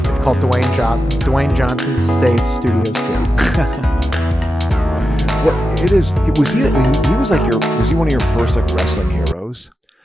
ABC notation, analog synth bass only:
X:1
M:4/4
L:1/16
Q:"Swing 16ths" 1/4=103
K:C#m
V:1 name="Analog synth bass" clef=bass
C,,2 F,,3 G,,,3 E,,3 z2 F,,3 | z2 F,, z2 G,,,3 z2 C,,2 E,,4 | D,,2 G,,,3 A,,,3 F,,3 z2 G,,,3 | z2 G,,, z2 A,,,3 F,, D,,4 C,,3 |]